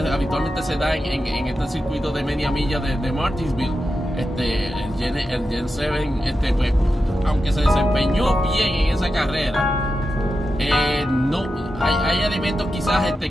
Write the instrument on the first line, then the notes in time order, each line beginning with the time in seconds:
grand piano
Already playing: D#2 F#3 C#4 D#4 F#4 C#5 F#5 A#5
0.06 F#4
0.29 F#5 A#5 C#6
0.36 D#6 A#6
0.55 F#5
0.80 C#5
1.06 F#4
1.32 A#5
1.58 F#5
1.86 C#5
2.15 F#4
2.44 C#2 A#5
2.74 F5
3.03 B4
3.32 F4
3.61 F3 B3 D#4 A#5
3.89 F5
4.17 B4
4.44 F4
4.73 A#5
5.02 F5
5.32 B4
5.61 F4
5.91 A#5
6.20 F5
6.49 B4
6.79 F4
7.08 F#2
7.66 F#3 A#3 F4 G#4 D#5 G#5 B5 D#6
8.26 C#5 F#5 A#5 C#6
8.90 F#3 A#3 F4 G#4
9.54 C#2 G#5 C#6 F6 G#6
10.16 F#3 A#3 F4 G#4
10.71 F#5 B5 D#6 F#6
11.29 F#3 A#3 F4 G#4
11.81 F#2 F5 A#5 C#6 F6
12.36 F3 A#3 D#4 G#4
12.87 D#5 G#5 B5 D#6